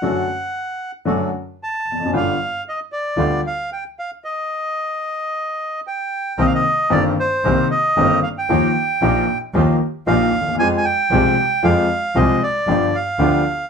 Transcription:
Already playing: F#5
0.02 F#1 F#2 D3 F#3 A3 D4 F#4
1.05 F#1 F#2 D3 F#3 A3 D4 F#4
1.63 A5
1.85 F1
1.92 E2
2.00 F2
2.05 F#2
2.11 G1 G2 D3 G3 B3 F4 G4
2.17 F5
2.69 D#5
2.92 D5
3.17 D2 D3 G3 B3 F4 G4
3.47 F5
3.73 G5
3.99 F5
4.24 D#5
5.87 G5
6.37 C2 C3 D#3 A#3 C4 D#4 G4 A#4 D#5
6.47 F5
6.55 D#5
6.90 G1 G2 D#3 A#3 C4 D#4 G4 A#4 D5
7.20 C5
7.44 C2 C3 D#3 A#3 C4 D#4 G4 A#4
7.71 D#5
7.97 G1 G2 D#3 A#3 C4 D#4 G4 A#4
8.23 F5
8.38 G5
8.49 D#2 D#3 F3 A#3 D#4 F4 G4
9.01 A#1 A#2 F3 A#3 D#4 F4 G4
9.54 D#2 D#3 F3 A#3 D#4 F4 G4
10.07 A#1 A#2 F3 A#3 D#4 F4 G4 F5
10.33 D#2
10.41 D2
10.46 D#2
10.55 E2 F2
10.59 F2 F3 G#3 C4 F4 G4 G#5
10.78 G#5
10.85 G5
11.10 C2 C3 F3 G#3 C4 F4 G4
11.63 F2 F3 G#3 C4 F4 G4 F5
12.15 C2 C3 F3 G#3 C4 F4 G4 D#5
12.43 D5
12.66 G1 G2 F3 B3 D4 F4 G4
12.95 F5
13.19 D2 D3 F3 B3 D4 F4 G4

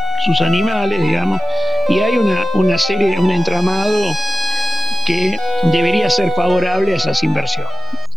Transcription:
Already playing: F#5
0.42 E5
0.72 F#5
0.83 G5
0.92 A5
1.02 B5
1.07 A5
1.16 G5
1.24 F#5
1.33 E5
1.39 D5
1.86 C5
2.63 D5
2.74 E5
2.84 G5
2.93 F#5
3.02 G5
3.09 A5
3.16 B5
3.24 A5
3.35 G#5
5.38 B4 F#5
6.49 D#5
6.86 E5
7.01 F#5
7.14 G5
7.25 A5
7.34 G5
7.42 F#5
7.56 E5
7.70 D#5

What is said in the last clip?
sus, animales, digamos, y hay una, una serie, un entramado que debería ser favorable a esas inversiones.